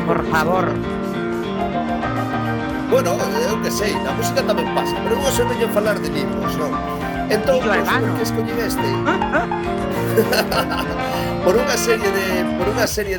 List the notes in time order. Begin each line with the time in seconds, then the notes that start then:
Already playing: F2 A#2 F3 D4 A#4
0.23 G2 A#2 D3 G3 D4 F4
0.39 G#2 D4 F4
0.53 A#1 A#2 D3 F3 G3 C4
0.82 F2 A#2 D3 G3 D4 F4
0.96 D4 F4
1.11 F2 A#2 F3
1.42 G2 A#2 D3 G3 D4 F4
1.54 G#2 F4 E5
1.59 D4 G#4 F5
1.72 D#2 D#3 A#3 C5 F5
1.87 F3 G3 C4 C5 F5
2.01 A#2 D#3 G3 C4 G4 D#5
2.15 C4 G4 D#5
2.30 A#2 D#3 A#3 G4 D#5
2.46 A#4 G5
2.59 C3 D#3 G3 C4 G4
2.73 C3 C4 G4
2.89 A#1 A#2 D3 F3 G3 C4
3.05 F5
3.17 F2 A#2 D3 G3 D4 F4 G5
3.32 D4 F4 A#5
3.45 F2 A#2 F3 B5
3.50 C6
3.77 G2 A#2 D3 G3 D4 F4
3.92 G#2 D4 F4 A#5
4.07 A#1 A#2 D3 F3 G3 C4 G5
4.22 F5
4.35 F2 A#2 D3 G3 D4 F4
4.50 D4 F4
4.57 A#5
4.66 F2 A#2 F3 G5
4.76 D3 G3 C4 A#5
4.86 A#5
4.94 G2 A#2 D3 G3 D4 F4 G5
5.06 F4 A#5
5.10 G#2 D4
5.16 A#5
5.24 A#1 A#2 F3 G5
5.35 A#5
5.41 A5
5.45 A#5
5.52 F2 A#2 D3 G3 D4 F4
5.67 D3 G3 C4 D4 F4
5.82 F2 A#2 F3
6.11 G2 A#2 D3 G3 D4 F4
6.26 G#2 D4 F4
6.41 F1 F2 C3 D3 G3 A3 D6
6.58 C6
6.71 C2 F2 D3 A3 C4 F4 D6
6.86 C4 F4 C6
7.00 C2 F2 A2 C3 D3 G3 A3 G5
7.17 F5
7.29 D2 F2 D3 A3 C4 F4 G5
7.44 F2 C4 F4 F5
7.59 D#2 D#3 A#3 D#5
7.74 F3 G3 C4 D5
7.88 A#2 D#3 G3 C4 G4 A#4
8.02 C4 G4
8.17 A#2 D#3 A#3
8.47 C3 D#3 G3 C4 G4
8.61 C3 C4 G4
8.75 A#1 A#2 D3 F3 G3 C4 A#5
8.93 C#6
9.05 F2 A#2 D3 G3 D4 F4 A#5
9.22 G#5
9.35 F2 A#2 F3 F5
9.51 G#5
9.64 G2 A#2 D3 G3 D4 F4 F5
9.78 G#2 D4 F4 C#5
9.93 A#1 A#2 D3 F3 G3 C4 A#4
10.10 C#5
10.23 D#2 A#2 D3 G3 D4 F4 A#4
10.38 D4 F4 G#4
10.52 F1 F2 C3 G3 A3 D#4 C5
10.81 D2 F2 D3 A3 C4 F4
10.97 C2 C4
11.11 A#1 A#2 F3 D5 F5 A#5
11.27 D5 F5 A#5
11.41 F2 A#2 D3 G3 D4 F4 D5 F5 C6
11.55 D4 F4 D5 F5 A#5
11.70 F2 A#2 F3 F4 D5 F5 C6
11.86 F4 D5 F5 C6
11.99 G2 A#2 D3 G3 D4 F4 D5 F5 A#5
12.03 G4
12.13 G#2 D4 F4 D5 F5 A#5
12.29 D#2 D#3 A#3 D#4 D#5 G5 A#5
12.44 D#5 G5 C6
12.58 A#2 D#3 G3 C4 G4 D#5 G5 A#5
12.73 C4 G4 D#5 G5 A#5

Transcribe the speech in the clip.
por favor. Bueno, eu que sei, na música tamén pasa, pero eu se veño a falar de libros, non? Entón, Dillo Albano. por que escollín este? Ah, ah. por unha serie de por unha serie